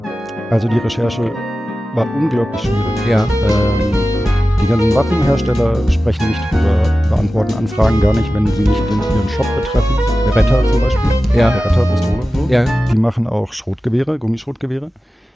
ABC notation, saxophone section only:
X:1
M:4/4
L:1/16
Q:"Swing" 1/4=186
K:Abmix
V:1 name="Saxophone section"
z16 | z12 z2 =E2 | A8 B2 c4 c2 | B4 A4 A2 B4 A2- |
A6 z8 z2 | z12 z2 G2 | A6- A3/2 =A/2 B2 _c4 c2- | _c2 B4 =B2 d2 B4 e2- |
e2 B2 c2 A2 c2 e6- | e6 z8 F2 |]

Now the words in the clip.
Also die Recherche war unglaublich schwierig. Ja. Ähm, Die ganzen Waffenhersteller sprechen nicht drüber, beantworten Anfragen gar nicht, wenn sie nicht den, ihren Shop betreffen. Beretta zum Beispiel. Ja. Beretta, Pistole und so. Ja. Die machen auch Schrotgewehre, Gummischrotgewehre.